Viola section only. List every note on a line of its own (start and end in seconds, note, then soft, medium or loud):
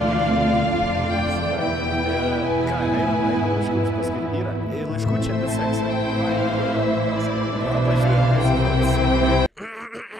0.00 0.69 A3 soft
0.00 0.28 D4 soft
0.28 0.71 C4 soft
0.70 1.56 A3 soft
0.70 1.12 D4 soft
1.13 1.57 D4 soft
1.58 4.86 B3 soft
1.58 4.86 E4 soft
5.06 5.87 A3 soft
5.06 5.86 C4 soft
5.91 7.54 E3 soft
5.91 6.73 C4 soft
6.75 7.58 E4 soft
7.57 9.46 E3 medium
7.57 8.40 D4 medium
8.40 8.80 C4 medium
8.82 9.22 C4 medium
9.23 9.46 E4 medium